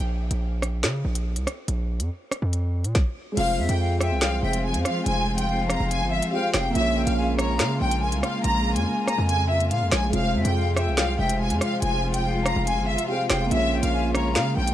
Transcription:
0.00 A#1
0.31 A#1, closed hi-hat
0.62 cross-stick, closed hi-hat
0.83 C#3, finger snap, snare, closed hi-hat
1.05 A#1
1.15 closed hi-hat
1.36 C2, closed hi-hat
1.47 cross-stick, closed hi-hat
1.68 A#1, closed hi-hat
2.00 F2, closed hi-hat
2.31 cross-stick, closed hi-hat
2.42 F2
2.53 closed hi-hat
2.84 A#2, closed hi-hat
2.95 kick, snare, closed hi-hat
3.32 G#3 C4
3.37 F1 F3 G#3 C4 F4 G#4 F5, closed hi-hat, crash
3.42 C5
3.58 F2 E5
3.69 F2 G5, closed hi-hat
3.80 F5
4.00 E5 G5, cross-stick, closed hi-hat
4.11 C2
4.21 F5, finger snap, snare, closed hi-hat
4.43 F1 E5 G5
4.53 closed hi-hat
4.65 G#5
4.74 F2, closed hi-hat
4.85 F5, cross-stick, closed hi-hat
5.06 F1 G#5, closed hi-hat
5.38 G5, closed hi-hat
5.48 F5
5.69 A#5, cross-stick, closed hi-hat
5.80 F1
5.91 G#5, closed hi-hat
6.01 G1
6.11 E5
6.22 closed hi-hat
6.31 C4 F4 G4 G#4 F5 G5
6.36 C5
6.54 F1 F5 G5, finger snap, cross-stick, snare, closed hi-hat
6.71 A#3 C#4
6.75 A#1 C#3 G#3 A#3 F4 G#4 E5, closed hi-hat
6.81 C#5
6.96 G5
7.07 A#1 F5, closed hi-hat
7.18 G#5
7.38 C#5 A#5, cross-stick, closed hi-hat
7.59 C#3 F5, finger snap, snare, closed hi-hat
7.81 A#1 G5
7.91 closed hi-hat
8.02 G#5
8.12 C2, closed hi-hat
8.23 F5, cross-stick, closed hi-hat
8.44 A#1 A#5, closed hi-hat
8.76 F2 G#5, closed hi-hat
8.86 G#5
9.07 A#5, cross-stick, closed hi-hat
9.18 F2
9.29 G#5, closed hi-hat
9.50 E5
9.60 closed hi-hat
9.71 A#2 F5, closed hi-hat
9.82 F2
9.92 A#1 G#5, finger snap, cross-stick, snare, closed hi-hat
10.08 G#3 C4
10.13 F1 C3 F3 F4 G#4 F5, closed hi-hat
10.18 C5
10.34 F2 E5
10.45 F2 G5, closed hi-hat
10.56 F5
10.77 E5 G5, cross-stick, closed hi-hat
10.87 C2
10.97 F5, finger snap, snare, closed hi-hat
11.19 F1 E5 G5
11.29 closed hi-hat
11.41 G#5
11.50 F2, closed hi-hat
11.61 F5, cross-stick, closed hi-hat
11.82 F1 G#5, closed hi-hat
12.14 G5, closed hi-hat
12.24 F5
12.45 A#5, cross-stick, closed hi-hat
12.56 F1
12.67 G#5, closed hi-hat
12.77 G1
12.87 E5
12.98 closed hi-hat
13.07 C4 F4 G4 G#4 F5 G5
13.12 C5
13.30 F1 F5 G5, finger snap, cross-stick, snare, closed hi-hat
13.46 A#3 C#4
13.51 A#1 C#3 A#3 F4 G#4 E5, closed hi-hat
13.57 C#5
13.72 G5
13.83 A#1 F5, closed hi-hat
13.94 G#5
14.14 C#5 A#5, cross-stick, closed hi-hat
14.35 C#3 F5, finger snap, snare, closed hi-hat
14.57 A#1 G5
14.67 closed hi-hat

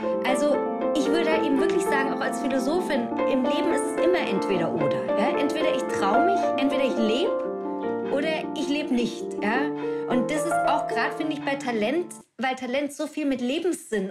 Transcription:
Already playing: A2 A3 A4
0.03 C5
0.12 G3
0.28 A3 D5
0.48 C4
0.54 A4
0.66 A#3
0.81 C4 C5
0.99 G3
1.05 A#4
1.16 A3
1.32 A2 A4
1.51 G3
1.58 G4
1.69 F3
1.86 A3 A4
2.06 C4
2.23 A#3
2.41 C4
2.59 G3
2.77 A3
2.95 A#2
3.11 D4
3.19 C5
3.28 C4
3.44 D4 D5
3.63 F4
3.71 A4
3.81 E4
3.98 F4 C5
4.18 A3
4.25 A#4
4.36 D4
4.53 A#2
4.73 A3
4.81 C5
4.91 G3
5.08 D4 D5
5.27 F4
5.34 A4
5.46 E4
5.60 F4 C5
5.80 A3
5.89 A#4
5.99 D4
6.14 A#2 F5
6.34 D4
6.43 D5
6.54 C4
6.71 D4 C5
6.90 F4
6.97 D5
7.08 E4
7.26 F4 C5
7.45 G3
7.65 D4
7.83 A#2 A#4
8.03 G3
8.22 F3
8.43 D4
8.62 F4
8.81 E4
8.99 F4
9.19 G3
9.38 D4
9.55 D3 A4
9.82 A#4
10.10 E3 C5
10.36 D5
10.51 F5
10.64 E5
10.91 A4
11.19 D3
11.73 A3

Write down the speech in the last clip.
Also ich würde eben wirklich sagen, auch als Philosophin, im Leben ist es immer entweder oder. Ja? Entweder ich traue mich, entweder ich lebe oder ich lebe nicht. Ja? Und das ist auch gerade, finde ich, bei Talent, weil Talent so viel mit Lebenssinn